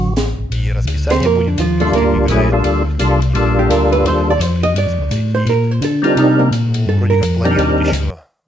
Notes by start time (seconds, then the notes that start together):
Already playing: A1 F#4
0.16 snare, closed hi-hat
0.38 A1
0.50 A#1, ride
0.85 D2, hi-hat pedal, ride
1.10 C4 C5, snare, ride
1.21 F2 A#3, ride
1.26 A#4
1.47 D3 D4
1.58 D#2 F3 F4, hi-hat pedal, ride
1.80 G3 A3 A#3 D4 F4 A4, ride
1.92 D2 A#4, ride
1.96 A#3
2.16 kick
2.28 A#1 F#3 A3 C#4 E4 G#4, hi-hat pedal, ride
2.52 G3 A#3 D4 F4 A4
2.64 D2, ride
2.99 C2 G3 A#3 D4 F4 A4, hi-hat pedal, ride
3.22 ride
3.34 A#1 G3 A#3 D4 F4 A4, ride
3.59 G4
3.69 D2 A#4, hi-hat pedal, ride
3.92 B4, ride
4.04 D#2 C5, ride
4.30 D5
4.39 F2 C5, hi-hat pedal, ride
4.63 D#5, ride
4.74 G2 D5, ride
4.87 F2
4.99 D2
5.11 A2, hi-hat pedal, ride
5.35 C5
5.46 A#2 A#4, ride
5.71 C5
5.81 D3 A4, hi-hat pedal, ride
6.02 G3 C4 D4 D#4 F4 A#4, ride
6.16 C3 D#4, ride
6.39 A#3
6.51 A#2, hi-hat pedal, ride
6.74 ride
6.86 G2 A4
7.10 A#4
7.23 F2, hi-hat pedal, ride
7.44 G3 C4 D4 D#4 A#4, ride
7.57 D#2, ride
7.92 D2, hi-hat pedal, ride